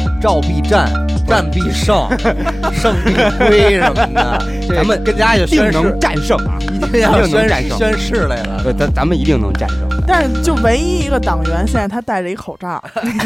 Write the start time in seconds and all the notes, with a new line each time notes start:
Already playing: D2 A3 D4 F#5
0.06 D5, kick, claves
0.28 cabasa
0.43 closed hi-hat
0.64 closed hi-hat
0.72 cabasa
0.86 closed hi-hat
0.95 claves
1.09 closed hi-hat
1.16 kick, cabasa
1.30 closed hi-hat, claves
1.38 finger snap
1.52 kick, closed hi-hat
1.60 cabasa, claves
1.75 closed hi-hat, cabasa
1.81 G1 G3 D4 A#4 F5, kick
2.19 closed hi-hat
2.49 finger snap
2.63 closed hi-hat, claves
2.86 closed hi-hat, claves
2.93 kick
3.07 closed hi-hat
3.15 finger snap
3.30 closed hi-hat, claves
3.52 closed hi-hat, claves
3.59 kick
3.95 kick, closed hi-hat
4.18 closed hi-hat
4.40 closed hi-hat, claves
4.62 closed hi-hat
4.69 kick, claves
4.84 closed hi-hat
4.92 finger snap
5.06 closed hi-hat, claves
5.28 closed hi-hat
5.36 kick
5.72 closed hi-hat
6.02 finger snap
6.16 closed hi-hat, claves
6.38 closed hi-hat, claves
6.46 kick
6.61 closed hi-hat
6.68 finger snap
6.82 closed hi-hat, claves
7.04 closed hi-hat, claves
7.12 kick
7.48 kick, closed hi-hat
7.70 closed hi-hat
7.93 closed hi-hat, claves
8.15 closed hi-hat
8.22 kick, claves
8.37 closed hi-hat
8.45 finger snap
8.58 kick, closed hi-hat, claves
8.80 closed hi-hat
8.88 C2 D#4 C5 G5, kick
9.25 closed hi-hat
9.55 finger snap
9.69 closed hi-hat, claves
9.91 closed hi-hat, claves
9.98 kick
10.13 closed hi-hat
10.21 finger snap
10.35 closed hi-hat, claves
10.57 closed hi-hat, claves
10.65 kick
11.01 kick, closed hi-hat
11.23 closed hi-hat
11.45 closed hi-hat, claves
11.67 closed hi-hat
11.75 kick, claves